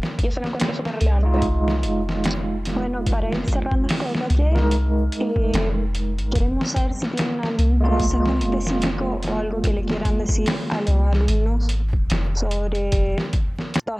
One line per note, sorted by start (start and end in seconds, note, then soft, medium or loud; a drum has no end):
0.03 snare soft
0.19 kick medium
0.19 closed hi-hat medium
0.44 snare soft
0.60 snare loud
0.60 closed hi-hat medium
0.85 snare soft
1.01 1.85 C2 medium
1.01 closed hi-hat medium
1.23 4.47 G#3 medium
1.23 4.48 D#4 medium
1.23 4.48 F4 medium
1.42 kick loud
1.42 closed hi-hat medium
1.68 snare medium
1.83 3.44 F1 medium
1.83 closed hi-hat medium
2.09 snare soft
2.24 snare loud
2.24 closed hi-hat medium
2.65 snare soft
2.65 closed hi-hat medium
3.06 kick loud
3.06 closed hi-hat medium
3.32 snare soft
3.48 kick medium
3.48 closed hi-hat medium
3.71 kick medium
3.89 snare loud
3.89 open hi-hat medium
4.15 snare medium
4.30 5.09 C2 medium
4.30 closed hi-hat medium
4.52 6.32 G#3 medium
4.52 6.33 D#4 medium
4.52 6.34 A#4 medium
4.56 snare soft
4.71 closed hi-hat medium
5.12 closed hi-hat medium
5.36 kick medium
5.54 6.20 F1 medium
5.54 snare loud
5.54 closed hi-hat medium
5.95 closed hi-hat medium
6.18 6.33 G#1 medium
6.18 closed hi-hat soft
6.35 6.56 F1 medium
6.35 kick loud
6.35 closed hi-hat medium
6.61 snare soft
6.76 kick medium
6.76 closed hi-hat medium
7.02 snare soft
7.17 snare loud
7.17 closed hi-hat medium
7.43 snare soft
7.59 8.43 C2 medium
7.59 closed hi-hat medium
7.81 11.04 G#3 medium
7.81 11.05 A#3 medium
7.81 11.06 F4 loud
8.00 kick loud
8.00 closed hi-hat medium
8.26 snare medium
8.41 10.02 F1 medium
8.41 closed hi-hat medium
8.67 snare soft
8.82 snare loud
8.82 closed hi-hat medium
9.23 snare soft
9.23 closed hi-hat medium
9.64 kick loud
9.64 closed hi-hat medium
9.90 snare soft
10.05 kick medium
10.05 closed hi-hat medium
10.29 kick medium
10.46 snare loud
10.46 open hi-hat medium
10.72 snare medium
10.87 11.28 C2 medium
10.87 closed hi-hat medium
11.13 snare soft
11.28 11.95 G#1 medium
11.28 closed hi-hat medium
11.69 closed hi-hat medium
11.93 12.08 D#1 medium
11.93 kick medium
12.10 12.90 F1 medium
12.10 snare loud
12.10 closed hi-hat medium
12.51 closed hi-hat medium
12.75 closed hi-hat soft
12.92 13.14 F1 medium
12.92 kick loud
12.92 closed hi-hat medium
13.18 snare medium
13.33 kick medium
13.33 closed hi-hat medium
13.59 snare soft
13.74 snare loud
13.74 closed hi-hat medium